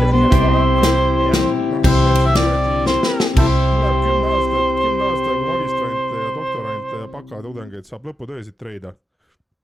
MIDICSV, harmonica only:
0, 0, Header, 1, 2, 480
1, 0, Start_track
1, 0, Key_signature, 0, "major"
1, 0, Tempo, 507614
1, 305, Time_signature, 3, 2, 24, 8
1, 8485, End_track
2, 0, Start_track
2, 0, Title_t, "Harmonica"
2, 0, Program_c, 0, 22
2, 0, Note_on_c, 0, 71, 89
2, 115, Note_off_c, 0, 71, 0
2, 119, Note_on_c, 0, 72, 93
2, 1518, Note_off_c, 0, 72, 0
2, 1753, Note_on_c, 0, 72, 83
2, 2133, Note_on_c, 0, 76, 100
2, 2148, Note_off_c, 0, 72, 0
2, 2227, Note_on_c, 0, 74, 95
2, 2241, Note_off_c, 0, 76, 0
2, 2705, Note_off_c, 0, 74, 0
2, 2710, Note_on_c, 0, 72, 71
2, 3065, Note_off_c, 0, 72, 0
2, 3191, Note_on_c, 0, 64, 56
2, 3191, Note_on_c, 0, 69, 56
2, 3191, Note_on_c, 0, 72, 79
2, 3267, Note_off_c, 0, 64, 0
2, 3269, Note_off_c, 0, 69, 0
2, 6788, Note_off_c, 0, 72, 0
2, 8485, End_track
0, 0, End_of_file